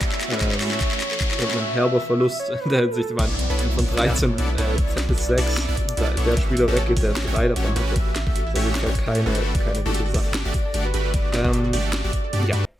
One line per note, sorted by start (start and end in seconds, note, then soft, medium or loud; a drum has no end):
0.00 0.30 F#1 medium
0.00 1.58 E3 medium
0.00 1.56 A3 medium
0.00 0.16 A3 medium
0.00 1.58 C#4 medium
0.00 0.16 E4 medium
0.00 1.58 F#4 medium
0.00 0.16 F#4 medium
0.00 0.33 E5 loud
0.00 kick loud
0.00 clap medium
0.00 closed hi-hat medium
0.00 riser medium
0.12 0.19 E4 medium
0.12 clap medium
0.21 0.27 F#4 medium
0.21 clap medium
0.21 closed hi-hat medium
0.32 0.59 F#1 loud
0.32 0.46 A3 medium
0.32 0.46 C#4 medium
0.32 0.46 E4 medium
0.32 0.46 F#4 medium
0.32 0.39 A4 medium
0.32 0.46 B4 loud
0.32 0.57 C#5 medium
0.32 clap medium
0.41 0.46 F#4 loud
0.41 kick medium
0.41 clap loud
0.41 closed hi-hat medium
0.52 0.56 E4 loud
0.52 clap medium
0.61 0.89 F#1 loud
0.61 0.89 A3 medium
0.61 0.89 C#4 medium
0.61 0.89 E4 medium
0.61 0.66 F#4 medium
0.61 0.89 F#4 medium
0.61 0.87 C#5 medium
0.61 0.89 E5 loud
0.61 clap loud
0.61 open hi-hat loud
0.72 0.76 A4 medium
0.72 clap medium
0.81 kick loud
0.81 clap loud
0.81 closed hi-hat medium
0.91 1.00 A3 loud
0.91 1.00 C#4 medium
0.91 1.00 E4 medium
0.91 0.98 E4 medium
0.91 1.00 F#4 medium
0.91 1.25 C#5 loud
0.91 1.00 E5 loud
0.91 clap medium
1.00 1.06 F#4 medium
1.00 clap medium
1.00 closed hi-hat medium
1.11 1.18 A4 medium
1.11 clap medium
1.20 1.30 A3 loud
1.20 1.30 C#4 medium
1.20 1.30 E4 medium
1.20 1.26 F#4 loud
1.20 1.30 F#4 medium
1.20 1.30 E5 loud
1.20 kick loud
1.20 clap loud
1.20 closed hi-hat medium
1.31 1.36 E4 loud
1.31 1.56 C#5 loud
1.31 clap medium
1.40 1.58 A3 medium
1.40 1.58 C#4 medium
1.40 1.58 E4 medium
1.40 1.58 F#4 medium
1.40 1.46 F#4 medium
1.40 1.58 C#5 medium
1.40 clap loud
1.40 closed hi-hat medium
1.51 1.56 A4 medium
1.51 clap medium
1.60 1.86 E5 loud
1.91 2.16 E5 medium
2.20 2.37 E5 medium
2.40 2.61 C#5 medium
2.59 2.92 B4 loud
2.90 3.15 A4 loud
3.19 3.48 B1 loud
3.19 3.34 B3 loud
3.19 3.34 D4 medium
3.19 3.34 E4 medium
3.19 3.34 A4 medium
3.19 3.34 C#5 loud
3.19 3.51 D5 loud
3.19 kick loud
3.19 closed hi-hat medium
3.19 crash loud
3.19 downlifter medium
3.30 3.37 E4 medium
3.39 3.45 F#4 medium
3.39 closed hi-hat medium
3.50 3.77 B1 loud
3.50 3.64 B3 medium
3.50 3.64 D4 medium
3.50 3.64 E4 medium
3.50 3.57 A4 medium
3.50 3.64 A4 medium
3.50 3.64 B4 loud
3.50 3.75 C#5 medium
3.59 3.64 F#4 loud
3.59 closed hi-hat medium
3.70 3.74 E4 loud
3.79 4.07 B3 medium
3.79 4.07 D4 medium
3.79 4.07 E4 medium
3.79 3.84 F#4 medium
3.79 4.07 A4 medium
3.79 4.05 C#5 medium
3.79 4.07 D5 loud
3.79 kick loud
3.79 open hi-hat loud
3.90 3.94 A4 medium
3.99 snare loud
3.99 closed hi-hat medium
4.09 4.16 B1 loud
4.09 4.18 B3 loud
4.09 4.18 D4 loud
4.09 4.18 E4 medium
4.09 4.16 E4 medium
4.09 4.18 A4 medium
4.09 4.43 C#5 medium
4.09 4.18 D5 loud
4.18 4.24 F#4 medium
4.18 kick loud
4.18 closed hi-hat medium
4.29 4.36 A4 medium
4.38 4.56 B1 medium
4.38 4.48 B3 loud
4.38 4.48 D4 medium
4.38 4.48 E4 medium
4.38 4.44 F#4 loud
4.38 4.48 A4 medium
4.38 4.48 D5 loud
4.38 closed hi-hat medium
4.49 4.54 E4 loud
4.49 4.79 B4 medium
4.58 4.76 B1 medium
4.58 4.76 B3 medium
4.58 4.76 D4 medium
4.58 4.76 E4 medium
4.58 4.64 F#4 medium
4.58 4.76 A4 medium
4.58 4.76 C#5 medium
4.58 closed hi-hat medium
4.69 4.74 A4 medium
4.78 5.07 B1 medium
4.78 4.93 B3 medium
4.78 4.93 D4 medium
4.78 4.93 E4 medium
4.78 4.93 A4 medium
4.78 4.93 C#5 loud
4.78 5.04 D5 loud
4.78 kick loud
4.78 closed hi-hat medium
4.89 4.96 E4 medium
4.98 5.03 F#4 medium
4.98 snare medium
4.98 closed hi-hat medium
5.09 5.36 B1 loud
5.09 5.23 B3 medium
5.09 5.23 D4 medium
5.09 5.23 E4 medium
5.09 5.16 A4 medium
5.09 5.23 A4 medium
5.09 5.23 B4 loud
5.09 5.34 D5 medium
5.09 kick loud
5.18 5.23 F#4 loud
5.18 closed hi-hat medium
5.29 5.33 E4 loud
5.38 5.66 B1 loud
5.38 5.66 B3 medium
5.38 5.66 D4 medium
5.38 5.66 E4 medium
5.38 5.43 F#4 medium
5.38 5.66 A4 medium
5.38 5.55 D5 medium
5.38 5.66 D5 loud
5.38 open hi-hat medium
5.49 5.53 A4 medium
5.57 5.75 D5 medium
5.57 snare loud
5.57 closed hi-hat medium
5.68 5.75 B1 loud
5.68 5.77 B3 loud
5.68 5.77 D4 medium
5.68 5.75 E4 medium
5.68 5.77 E4 medium
5.68 5.77 A4 medium
5.68 5.77 D5 loud
5.77 5.83 F#4 medium
5.77 6.04 D5 medium
5.77 kick medium
5.77 closed hi-hat medium
5.88 5.95 A4 medium
5.97 6.15 B1 loud
5.97 6.07 B3 loud
5.97 6.07 D4 medium
5.97 6.07 E4 medium
5.97 6.03 F#4 loud
5.97 6.07 A4 medium
5.97 6.07 D5 loud
5.97 closed hi-hat medium
6.08 6.13 E4 loud
6.08 6.33 D5 medium
6.17 6.35 B1 medium
6.17 6.35 B3 medium
6.17 6.35 D4 medium
6.17 6.35 E4 medium
6.17 6.23 F#4 medium
6.17 6.35 A4 medium
6.17 6.35 C#5 medium
6.17 closed hi-hat medium
6.28 6.33 A4 medium
6.37 6.52 A3 medium
6.37 6.52 C#4 medium
6.37 6.52 F#4 medium
6.37 6.52 G4 medium
6.37 6.63 E5 loud
6.37 kick loud
6.37 closed hi-hat medium
6.48 6.55 E4 medium
6.57 6.62 F#4 medium
6.57 closed hi-hat medium
6.68 6.95 A1 medium
6.68 6.82 A3 medium
6.68 6.82 C#4 medium
6.68 6.82 F#4 medium
6.68 6.82 G4 medium
6.68 6.75 G4 medium
6.68 6.82 A4 loud
6.68 6.93 C#5 loud
6.77 6.82 F#4 loud
6.77 closed hi-hat medium
6.88 6.92 E4 loud
6.97 7.25 A3 medium
6.97 7.25 C#4 medium
6.97 7.25 F#4 medium
6.97 7.25 G4 medium
6.97 7.25 C#5 loud
6.97 7.23 C#5 medium
6.97 kick loud
6.97 open hi-hat medium
7.07 7.12 G4 medium
7.16 snare loud
7.16 closed hi-hat medium
7.27 7.34 A1 loud
7.27 7.35 A3 loud
7.27 7.35 C#4 medium
7.27 7.34 E4 medium
7.27 7.35 F#4 medium
7.27 7.35 G4 medium
7.27 7.35 C#5 loud
7.27 7.61 C#5 medium
7.36 7.42 F#4 medium
7.36 kick loud
7.36 closed hi-hat medium
7.47 7.54 G4 medium
7.56 7.74 A1 loud
7.56 7.66 A3 loud
7.56 7.66 C#4 medium
7.56 7.62 F#4 loud
7.56 7.66 F#4 medium
7.56 7.66 G4 medium
7.56 7.66 C#5 loud
7.56 closed hi-hat medium
7.67 7.72 E4 loud
7.67 7.92 C#5 medium
7.76 7.94 A1 loud
7.76 7.94 A3 medium
7.76 7.94 C#4 medium
7.76 7.94 F#4 medium
7.76 7.82 F#4 medium
7.76 7.94 G4 medium
7.76 7.94 B4 medium
7.76 closed hi-hat medium
7.87 7.92 G4 medium
7.96 8.11 A3 medium
7.96 8.11 C#4 medium
7.96 8.11 F#4 medium
7.96 8.11 G4 medium
7.96 8.11 B4 loud
7.96 8.22 E5 loud
7.96 kick loud
7.96 closed hi-hat medium
8.07 8.14 E4 medium
8.16 8.21 F#4 medium
8.16 snare medium
8.16 closed hi-hat medium
8.27 8.41 A3 medium
8.27 8.41 C#4 medium
8.27 8.41 F#4 medium
8.27 8.34 G4 medium
8.27 8.41 G4 medium
8.27 8.41 A4 loud
8.27 8.52 E5 loud
8.27 kick loud
8.36 8.41 F#4 loud
8.36 closed hi-hat medium
8.47 8.51 E4 loud
8.55 8.84 A1 loud
8.55 8.84 A3 medium
8.55 8.84 C#4 medium
8.55 8.61 F#4 medium
8.55 8.84 F#4 medium
8.55 8.84 G4 medium
8.55 8.84 C#5 loud
8.55 8.73 E5 medium
8.55 open hi-hat medium
8.66 8.71 G4 medium
8.75 8.93 D5 medium
8.75 snare loud
8.75 closed hi-hat medium
8.86 9.04 A1 loud
8.86 8.94 A3 loud
8.86 8.94 C#4 medium
8.86 8.93 E4 medium
8.86 8.94 F#4 medium
8.86 8.94 G4 loud
8.86 8.94 C#5 loud
8.95 9.01 B4 loud
8.95 9.21 C#5 loud
8.95 kick medium
8.95 closed hi-hat medium
9.06 9.24 A2 loud
9.06 9.23 A3 medium
9.06 9.23 C#4 medium
9.06 9.23 F#4 medium
9.06 9.11 G4 loud
9.06 9.23 G4 medium
9.06 9.23 C#5 medium
9.15 9.21 E5 medium
9.15 closed hi-hat medium
9.26 9.53 G1 loud
9.26 9.53 A3 medium
9.26 9.53 D4 medium
9.26 9.53 F#4 medium
9.26 9.53 G4 medium
9.26 9.29 A4 loud
9.26 9.53 A4 medium
9.26 9.51 B4 medium
9.35 9.40 A4 medium
9.35 closed hi-hat medium
9.46 9.53 F#4 loud
9.55 9.70 A3 medium
9.55 9.70 D4 medium
9.55 9.70 F#4 medium
9.55 9.70 G4 medium
9.55 9.70 B4 loud
9.55 9.81 D5 loud
9.55 kick loud
9.55 closed hi-hat medium
9.66 9.73 F#4 medium
9.75 9.80 G4 medium
9.75 closed hi-hat medium
9.86 10.13 G1 loud
9.86 10.00 A3 medium
9.86 10.00 D4 medium
9.86 10.00 F#4 medium
9.86 10.00 G4 medium
9.86 9.92 A4 medium
9.86 10.00 A4 loud
9.86 10.11 D5 medium
9.94 10.00 G4 loud
9.94 closed hi-hat medium
10.05 10.10 F#4 loud
10.14 10.43 A3 medium
10.14 10.43 D4 medium
10.14 10.43 F#4 medium
10.14 10.43 G4 medium
10.14 10.20 G4 medium
10.14 10.41 D5 medium
10.14 10.43 D5 loud
10.14 kick loud
10.14 open hi-hat medium
10.25 10.30 A4 medium
10.34 snare loud
10.34 closed hi-hat medium
10.45 10.52 G1 loud
10.45 10.53 A3 loud
10.45 10.53 D4 medium
10.45 10.53 F#4 medium
10.45 10.52 F#4 medium
10.45 10.53 G4 medium
10.45 10.79 D5 medium
10.45 10.53 D5 loud
10.54 10.60 G4 medium
10.54 kick loud
10.54 closed hi-hat medium
10.65 10.72 A4 medium
10.74 10.92 G1 loud
10.74 10.84 A3 loud
10.74 10.84 D4 medium
10.74 10.84 F#4 medium
10.74 10.80 G4 loud
10.74 10.84 G4 medium
10.74 10.84 D5 loud
10.74 closed hi-hat medium
10.85 10.90 F#4 loud
10.85 11.10 B4 medium
10.94 11.12 G1 loud
10.94 11.12 A3 medium
10.94 11.12 D4 medium
10.94 11.12 F#4 medium
10.94 10.99 G4 medium
10.94 11.12 G4 medium
10.94 11.12 B4 medium
10.94 closed hi-hat medium
11.05 11.09 A4 medium
11.14 11.42 G1 loud
11.14 11.29 A3 medium
11.14 11.29 D4 medium
11.14 11.29 F#4 medium
11.14 11.29 G4 medium
11.14 11.29 B4 loud
11.14 11.40 D5 loud
11.14 kick loud
11.14 closed hi-hat medium
11.25 11.32 F#4 medium
11.34 11.39 G4 medium
11.34 snare medium
11.34 closed hi-hat medium
11.45 11.58 A3 medium
11.45 11.58 D4 medium
11.45 11.58 F#4 medium
11.45 11.58 G4 medium
11.45 11.51 A4 medium
11.45 11.58 A4 loud
11.45 11.70 D5 medium
11.45 kick loud
11.53 11.59 G4 loud
11.53 closed hi-hat medium
11.64 11.69 F#4 loud
11.73 12.02 G1 loud
11.73 12.02 A3 medium
11.73 12.02 D4 medium
11.73 12.02 F#4 medium
11.73 12.02 G4 medium
11.73 11.79 G4 medium
11.73 11.91 D5 medium
11.73 12.02 D5 loud
11.73 open hi-hat medium
11.84 11.89 A4 medium
11.93 12.11 D5 medium
11.93 snare loud
11.93 closed hi-hat medium
12.04 12.11 G1 loud
12.04 12.12 A3 loud
12.04 12.12 D4 medium
12.04 12.11 F#4 medium
12.04 12.12 F#4 medium
12.04 12.12 G4 medium
12.04 12.12 D5 loud
12.13 12.19 G4 medium
12.13 12.39 D5 loud
12.13 kick medium
12.13 closed hi-hat medium
12.24 12.31 A4 medium
12.33 12.51 G2 loud
12.33 12.43 A3 loud
12.33 12.43 D4 medium
12.33 12.43 F#4 medium
12.33 12.39 G4 loud
12.33 12.43 G4 medium
12.33 12.43 D5 loud
12.33 closed hi-hat medium
12.44 12.49 F#4 loud
12.44 12.65 D5 loud
12.53 12.65 G2 medium
12.53 12.65 A3 medium
12.53 12.65 D4 medium
12.53 12.65 F#4 medium
12.53 12.65 G4 medium
12.53 12.58 G4 medium
12.53 12.65 B4 medium
12.53 closed hi-hat medium